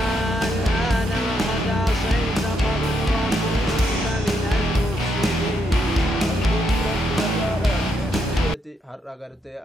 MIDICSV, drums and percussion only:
0, 0, Header, 1, 2, 480
1, 0, Start_track
1, 0, Key_signature, 2, "minor"
1, 0, Tempo, 481541
1, 1864, Time_signature, 4, 2, 24, 8
1, 8513, End_track
2, 0, Start_track
2, 0, Title_t, "Drums"
2, 413, Note_on_c, 9, 46, 61
2, 419, Note_on_c, 9, 38, 104
2, 513, Note_off_c, 9, 46, 0
2, 519, Note_off_c, 9, 38, 0
2, 660, Note_on_c, 9, 36, 114
2, 760, Note_off_c, 9, 36, 0
2, 903, Note_on_c, 9, 36, 93
2, 905, Note_on_c, 9, 46, 59
2, 1003, Note_off_c, 9, 36, 0
2, 1005, Note_off_c, 9, 46, 0
2, 1387, Note_on_c, 9, 46, 55
2, 1393, Note_on_c, 9, 38, 116
2, 1487, Note_off_c, 9, 46, 0
2, 1493, Note_off_c, 9, 38, 0
2, 1864, Note_on_c, 9, 36, 118
2, 1864, Note_on_c, 9, 46, 67
2, 1964, Note_off_c, 9, 36, 0
2, 1964, Note_off_c, 9, 46, 0
2, 2104, Note_on_c, 9, 36, 110
2, 2204, Note_off_c, 9, 36, 0
2, 2352, Note_on_c, 9, 46, 63
2, 2358, Note_on_c, 9, 38, 112
2, 2451, Note_off_c, 9, 46, 0
2, 2457, Note_off_c, 9, 38, 0
2, 2586, Note_on_c, 9, 36, 108
2, 2686, Note_off_c, 9, 36, 0
2, 2822, Note_on_c, 9, 46, 56
2, 2922, Note_off_c, 9, 46, 0
2, 3064, Note_on_c, 9, 36, 93
2, 3164, Note_off_c, 9, 36, 0
2, 3306, Note_on_c, 9, 46, 67
2, 3312, Note_on_c, 9, 38, 116
2, 3405, Note_off_c, 9, 46, 0
2, 3411, Note_off_c, 9, 38, 0
2, 3541, Note_on_c, 9, 36, 66
2, 3640, Note_off_c, 9, 36, 0
2, 3662, Note_on_c, 9, 38, 83
2, 3762, Note_off_c, 9, 38, 0
2, 3772, Note_on_c, 9, 49, 116
2, 3779, Note_on_c, 9, 36, 117
2, 3872, Note_off_c, 9, 49, 0
2, 3879, Note_off_c, 9, 36, 0
2, 4031, Note_on_c, 9, 38, 37
2, 4130, Note_off_c, 9, 38, 0
2, 4256, Note_on_c, 9, 46, 63
2, 4262, Note_on_c, 9, 38, 110
2, 4356, Note_off_c, 9, 46, 0
2, 4362, Note_off_c, 9, 38, 0
2, 4501, Note_on_c, 9, 36, 114
2, 4601, Note_off_c, 9, 36, 0
2, 4734, Note_on_c, 9, 46, 58
2, 4739, Note_on_c, 9, 36, 89
2, 4834, Note_off_c, 9, 46, 0
2, 4839, Note_off_c, 9, 36, 0
2, 5213, Note_on_c, 9, 46, 63
2, 5219, Note_on_c, 9, 38, 124
2, 5313, Note_off_c, 9, 46, 0
2, 5319, Note_off_c, 9, 38, 0
2, 5701, Note_on_c, 9, 46, 59
2, 5704, Note_on_c, 9, 36, 119
2, 5801, Note_off_c, 9, 46, 0
2, 5804, Note_off_c, 9, 36, 0
2, 5945, Note_on_c, 9, 36, 105
2, 5957, Note_on_c, 9, 38, 35
2, 6044, Note_off_c, 9, 36, 0
2, 6056, Note_off_c, 9, 38, 0
2, 6188, Note_on_c, 9, 46, 61
2, 6194, Note_on_c, 9, 38, 121
2, 6288, Note_off_c, 9, 46, 0
2, 6293, Note_off_c, 9, 38, 0
2, 6427, Note_on_c, 9, 36, 113
2, 6527, Note_off_c, 9, 36, 0
2, 6669, Note_on_c, 9, 36, 101
2, 6678, Note_on_c, 9, 46, 67
2, 6769, Note_off_c, 9, 36, 0
2, 6778, Note_off_c, 9, 46, 0
2, 7152, Note_on_c, 9, 46, 64
2, 7158, Note_on_c, 9, 38, 123
2, 7251, Note_off_c, 9, 46, 0
2, 7257, Note_off_c, 9, 38, 0
2, 7624, Note_on_c, 9, 36, 113
2, 7627, Note_on_c, 9, 46, 70
2, 7723, Note_off_c, 9, 36, 0
2, 7727, Note_off_c, 9, 46, 0
2, 8107, Note_on_c, 9, 46, 65
2, 8113, Note_on_c, 9, 38, 109
2, 8207, Note_off_c, 9, 46, 0
2, 8213, Note_off_c, 9, 38, 0
2, 8343, Note_on_c, 9, 36, 103
2, 8443, Note_off_c, 9, 36, 0
2, 8513, End_track
0, 0, End_of_file